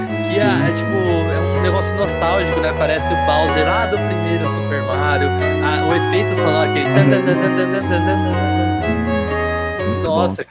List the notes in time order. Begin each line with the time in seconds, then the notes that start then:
0.08 G#2 E4 E5
0.58 B3 G#4 B4 D#5
1.05 F#2 G#4 E5
1.33 C#5
1.54 B3 G#4 B4 D#5
2.02 D#2 B4 E5
2.51 B3 G#4 B4
2.77 E5
2.98 E2 C#5 G#5
3.47 E4 G#4 C#5 F#5
3.95 G#2 G#4 E5
4.44 E4 G#4 C#5
4.91 F#2 F#4 F#5
5.41 D#4 A4 D#5 E5
5.66 F#5
5.89 G#2 G#3 G#5
6.13 E5
6.37 D#4 G#4 C5 F#5
6.85 C3 E5
7.11 C#5
7.34 D#4 G#4 C5 D#5
7.83 F#2 D#4 G#5
8.33 D#4 G#4 C5 F#5
8.81 E2 G#4 E5
9.06 C#5
9.30 C#4 G#4 C#5 D#5
9.79 F#2 F#4 C#5